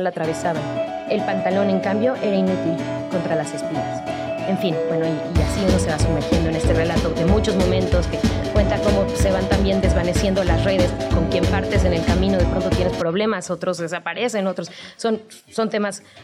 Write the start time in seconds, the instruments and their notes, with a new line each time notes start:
0.23 steel-string acoustic guitar E2 B2 E3 G#3 D4 E4
0.43 steel-string acoustic guitar E3 G#3 D4 E4
0.54 steel-string acoustic guitar E2 B2 E3 G#3 D4 E4
0.75 steel-string acoustic guitar E3 G#3 D4 E4, clean electric guitar E5
0.87 steel-string acoustic guitar E3 G#3 D4 E4, clean electric guitar F#5
0.99 clean electric guitar E5
1.06 steel-string acoustic guitar E3 G#3 D4 E4, clean electric guitar E5
1.18 steel-string acoustic guitar E2 B2 E3 G#3 D4 E4, clean electric guitar F#5
1.30 clean electric guitar E5
1.38 steel-string acoustic guitar E3 G#3 D4 E4, clean electric guitar E5
1.50 steel-string acoustic guitar A2 E3 G3 C#4 E4, clean electric guitar F#5
1.62 clean electric guitar E5
1.71 steel-string acoustic guitar G3 C#4 E4, clean electric guitar C#5
1.83 steel-string acoustic guitar A2 E3 G3 C#4 E4
2.02 steel-string acoustic guitar G3 C#4 E4
2.15 steel-string acoustic guitar E3 G3 C#4 E4
2.35 steel-string acoustic guitar G3 C#4 E4
2.47 steel-string acoustic guitar A2 E3 G3 C#4 E4
2.66 steel-string acoustic guitar G3 C#4 E4
2.77 steel-string acoustic guitar E2 B2 E3 G#3 D4 E4
2.98 steel-string acoustic guitar E3 G#3 D4 E4
3.11 steel-string acoustic guitar E2 B2 E3 G#3 D4 E4
3.31 steel-string acoustic guitar E3 G#3 D4 E4
3.43 steel-string acoustic guitar E3 G#3 D4 E4
3.62 steel-string acoustic guitar E3 G#3 D4 E4
3.74 steel-string acoustic guitar E2 B2 E3 G#3 D4 E4, clean electric guitar F#5
3.94 steel-string acoustic guitar E3 G#3 D4 E4, clean electric guitar E5
4.06 steel-string acoustic guitar E2 B2 E3 G#3 D4 E4, clean electric guitar F#5
4.26 steel-string acoustic guitar E3 G#3 D4 E4, clean electric guitar E5
4.38 steel-string acoustic guitar E2 B2 E3 G#3 D4 E4, clean electric guitar F#5
4.58 steel-string acoustic guitar E3 G#3 D4 E4, clean electric guitar E5
4.70 steel-string acoustic guitar E3 G#3 D4 E4, clean electric guitar B4
4.90 steel-string acoustic guitar E3 G#3 D4 E4
5.03 steel-string acoustic guitar E2 B2 E3 G#3 D4 E4
5.23 steel-string acoustic guitar E3 G#3 D4 E4
5.35 steel-string acoustic guitar E2 B2 E3 G#3 D4 E4, upright bass E2, kick, snare, crash
5.46 snare
5.54 steel-string acoustic guitar E3 G#3 D4 E4, muted upright bass stroke, snare
5.66 upright bass F#2, steel-string acoustic guitar E3 G#3 D4 E4, clean electric guitar B4, kick, snare, hi-hat pedal
5.87 steel-string acoustic guitar E3 G#3 D4 E4, clean electric guitar F#4, muted upright bass stroke, snare
5.99 steel-string acoustic guitar E2 B2 E3 G#3 D4 E4, upright bass G#2, clean electric guitar B4, kick, snare
6.19 steel-string acoustic guitar E3 G#3 D4 E4, clean electric guitar B4, muted upright bass stroke, snare
6.30 upright bass E2, steel-string acoustic guitar E3 G#3 D4 E4, clean electric guitar F#4, kick, snare, hi-hat pedal
6.51 steel-string acoustic guitar E3 G#3 D4 E4, clean electric guitar B4, muted upright bass stroke, snare
6.58 snare
6.64 upright bass A2, steel-string acoustic guitar A2 E3 G3 C#4 E4, clean electric guitar B4, kick, snare
6.74 snare
6.84 steel-string acoustic guitar G3 C#4 E4, clean electric guitar F#4, snare
6.90 snare
6.95 steel-string acoustic guitar E3 G3 C#4 E4, clean electric guitar B4, kick, snare, hi-hat pedal
7.15 steel-string acoustic guitar G3 C#4 E4, clean electric guitar B4, muted upright bass stroke, snare
7.27 upright bass E2, steel-string acoustic guitar A2 E3 G3 C#4 E4, clean electric guitar F#4, kick, snare
7.47 steel-string acoustic guitar G3 C#4 E4, clean electric guitar B4, muted upright bass stroke, snare
7.60 upright bass A1, steel-string acoustic guitar E3 G3 C#4 E4, clean electric guitar A4, kick, snare, hi-hat pedal
7.79 steel-string acoustic guitar G3 C#4 E4, muted upright bass stroke, snare
7.86 snare
7.92 upright bass E1, steel-string acoustic guitar E2 B2 E3 G#3 D4 E4, kick, snare
8.02 snare
8.11 steel-string acoustic guitar E3 G#3 D4 E4, snare
8.17 snare
8.24 upright bass F#1, steel-string acoustic guitar E3 G#3 D4 E4, kick, snare, hi-hat pedal
8.43 steel-string acoustic guitar E3 G#3 D4 E4, clean electric guitar G4, muted upright bass stroke, snare
8.55 upright bass G#1, steel-string acoustic guitar E2 B2 E3 G#3 D4 E4, clean electric guitar E4, kick, snare
8.76 steel-string acoustic guitar E3 G#3 D4 E4, clean electric guitar B4, muted upright bass stroke, snare
8.82 snare
8.88 upright bass A#1, steel-string acoustic guitar E3 G#3 D4 E4, clean electric guitar B4, kick, snare, hi-hat pedal
9.08 steel-string acoustic guitar E3 G#3 D4 E4, muted upright bass stroke, snare
9.14 snare
9.19 upright bass B1, steel-string acoustic guitar E2 B2 E3 G#3 D4 E4, kick, snare
9.30 snare
9.40 steel-string acoustic guitar E3 G#3 D4 E4, muted upright bass stroke, snare
9.52 upright bass C#2, steel-string acoustic guitar E3 G#3 D4 E4, kick, snare, hi-hat pedal
9.71 steel-string acoustic guitar E3 G#3 D4 E4, snare
9.83 upright bass D2, steel-string acoustic guitar E2 B2 E3 G#3 D4 E4, kick, snare
10.03 steel-string acoustic guitar E3 G#3 D4 E4, snare
10.14 steel-string acoustic guitar E3 G#3 D4 E4, kick, snare, hi-hat pedal
10.34 steel-string acoustic guitar E3 G#3 D4 E4, snare
10.41 snare
10.46 steel-string acoustic guitar A2 E3 G3 C#4 E4, upright bass A2, kick, snare
10.58 snare
10.65 steel-string acoustic guitar G3 C#4 E4, muted upright bass stroke, snare
10.78 upright bass G#2, steel-string acoustic guitar E3 G3 C#4 E4, kick, snare, hi-hat pedal
10.98 steel-string acoustic guitar G3 C#4 E4, clean electric guitar G4, muted upright bass stroke, snare
11.10 upright bass G2, steel-string acoustic guitar A2 E3 G3 C#4 E4, clean electric guitar E4, kick, snare
11.30 steel-string acoustic guitar G3 C#4 E4, clean electric guitar B4, muted upright bass stroke, snare
11.43 upright bass F#2, steel-string acoustic guitar E3 G3 C#4 E4, clean electric guitar A4, kick, snare, hi-hat pedal
11.62 steel-string acoustic guitar G3 C#4 E4, muted upright bass stroke, snare
11.70 snare
11.74 upright bass E2, steel-string acoustic guitar A#2 E3 G3 C#4 E4, kick, snare
11.94 steel-string acoustic guitar G3 C#4 E4, snare
12.02 snare
12.06 upright bass C#2, steel-string acoustic guitar E3 G3 C#4 E4, kick, snare, hi-hat pedal
12.27 steel-string acoustic guitar G3 C#4 E4, muted upright bass stroke, snare
12.38 steel-string acoustic guitar A#2 E3 G3 C#4 E4, kick, snare
12.59 steel-string acoustic guitar G3 C#4 E4, clean electric guitar C#5, snare
12.71 upright bass G1, steel-string acoustic guitar E3 G3 C#4 E4, clean electric guitar A#4, kick, snare, hi-hat pedal
12.91 steel-string acoustic guitar G3 C#4 E4, clean electric guitar F#4, muted upright bass stroke, snare
12.97 snare